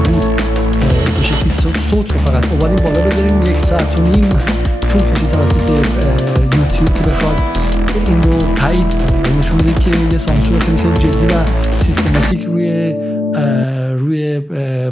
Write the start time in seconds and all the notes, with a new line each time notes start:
Already playing: E2 A3 E4 A4 C#5
0.05 kick, snare, closed hi-hat, open hi-hat
0.13 snare
0.22 A1, closed hi-hat
0.39 A1, snare, closed hi-hat
0.56 snare, closed hi-hat
0.65 closed hi-hat
0.73 closed hi-hat, reverse cymbal
0.82 snare, closed hi-hat
0.90 E2 A3 E4 A4, kick, closed hi-hat
0.99 closed hi-hat
1.07 snare, closed hi-hat
1.16 kick, snare, closed hi-hat
1.24 A1, snare, closed hi-hat
1.33 snare, closed hi-hat
1.41 D2 F4 D5, kick, closed hi-hat
1.50 snare
1.58 kick, closed hi-hat
1.67 snare
1.75 snare, closed hi-hat
1.84 closed hi-hat
1.92 kick, closed hi-hat
2.01 closed hi-hat
2.09 D2, closed hi-hat
2.18 snare, closed hi-hat
2.26 D4 A4 D5, closed hi-hat
2.43 snare, closed hi-hat
2.52 closed hi-hat
2.60 A1, snare, closed hi-hat
2.78 kick, closed hi-hat
2.86 snare
2.95 D2, closed hi-hat
3.12 D2, snare, closed hi-hat
3.29 closed hi-hat
3.46 closed hi-hat
3.54 snare
3.63 D2 D4 A4 D5, kick, closed hi-hat
3.80 snare, closed hi-hat, open hi-hat
3.88 snare
3.97 closed hi-hat
4.05 snare
4.14 A#1 A#3, kick, closed hi-hat
4.23 snare
4.31 kick, closed hi-hat
4.40 snare
4.48 snare, closed hi-hat
4.57 closed hi-hat
4.65 kick, closed hi-hat
4.74 closed hi-hat
4.82 A#1, closed hi-hat
4.91 snare, closed hi-hat
4.99 A#3 F4 A#4, closed hi-hat
5.16 snare, closed hi-hat
5.25 closed hi-hat
5.33 F2, snare, closed hi-hat
5.50 kick, closed hi-hat
5.59 snare
5.67 A#1, closed hi-hat
5.76 snare
5.84 A#1, snare, closed hi-hat
5.93 snare
6.01 closed hi-hat
6.18 closed hi-hat
6.27 snare
6.36 kick, closed hi-hat
6.53 D2, snare, closed hi-hat, open hi-hat
6.61 snare
6.70 F1 E3 B3 E4, closed hi-hat
6.78 snare
6.87 E1 G#3 E4, kick, closed hi-hat
6.95 snare
7.04 kick, closed hi-hat
7.12 snare
7.21 snare, closed hi-hat
7.29 closed hi-hat
7.38 kick, closed hi-hat
7.46 closed hi-hat
7.55 E1, closed hi-hat
7.63 snare, closed hi-hat
7.72 E3 B3 E4, closed hi-hat
7.89 snare, closed hi-hat
7.97 closed hi-hat
8.06 B1, snare, closed hi-hat
8.23 kick, closed hi-hat
8.32 snare
8.40 E1, closed hi-hat
8.57 E1, snare, closed hi-hat
8.74 closed hi-hat
8.91 closed hi-hat
9.00 snare
9.08 E1 E3 B3 E4, kick, closed hi-hat
9.25 snare, closed hi-hat, open hi-hat
9.34 snare
9.42 closed hi-hat
9.51 snare
9.59 A1 A3 C#5, kick, closed hi-hat
9.68 snare
9.77 kick, closed hi-hat
9.85 snare
9.94 snare, closed hi-hat
10.02 closed hi-hat
10.11 kick, closed hi-hat
10.19 closed hi-hat
10.28 A1, closed hi-hat
10.36 snare, closed hi-hat
10.45 A3 E4 A4, closed hi-hat
10.53 snare
10.62 snare, closed hi-hat
10.70 closed hi-hat
10.79 E2, snare, closed hi-hat
10.96 kick, closed hi-hat
11.04 snare
11.13 A1, closed hi-hat
11.30 A1, snare, closed hi-hat
11.47 snare, closed hi-hat
11.64 closed hi-hat
11.72 snare
11.81 E2, kick, closed hi-hat
11.98 snare, closed hi-hat
12.06 kick, snare
12.15 A1 D4 A4 D5, snare, closed hi-hat
12.24 snare
12.32 A3 D4 F4 A4 D5, closed hi-hat, downlifter
12.66 closed hi-hat
12.83 closed hi-hat
13.00 closed hi-hat
13.17 closed hi-hat
13.34 closed hi-hat
13.51 closed hi-hat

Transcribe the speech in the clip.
بود به شکلی صوت رو فقط اومدیم بالا بذاریم. یک ساعت و نیم طول کشید توسط یوتیوب که بخواد این رو تایید کنه. و این نشون میده که یه سانسور خیلی خیلی جدی و سیستماتیک روی روی